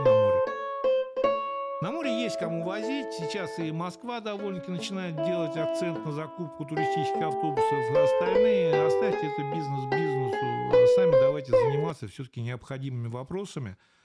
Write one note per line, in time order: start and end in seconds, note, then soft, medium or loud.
0.00 0.45 A4 medium
0.05 0.77 A3 medium
0.05 0.45 C5 medium
0.47 0.84 C#5 medium
0.84 1.00 C5 medium
1.16 1.23 C5 medium
1.24 1.95 A2 medium
1.24 5.17 C#5 loud
2.03 4.39 E4 medium
2.42 3.13 A3 medium
2.82 3.20 A4 soft
3.22 3.56 A4 soft
3.60 4.31 A2 medium
4.39 8.29 C#4 soft
4.79 5.50 A3 medium
5.18 5.56 E4 soft
5.56 7.94 E4 soft
5.95 6.67 A2 medium
6.77 7.55 G4 medium
7.14 7.86 A3 medium
7.57 8.34 A4 loud
7.95 8.25 C5 loud
8.26 8.33 A#4 medium
8.33 9.05 E2 medium
8.33 9.12 B4 medium
8.73 9.13 G4 loud
9.12 10.31 G#4 medium
9.52 10.23 B3 medium
9.92 10.31 G4 loud
10.33 10.72 G#4 loud
10.71 11.42 E2 medium
10.71 11.12 B4 loud
11.12 11.28 C5 medium
11.53 11.90 G#4 medium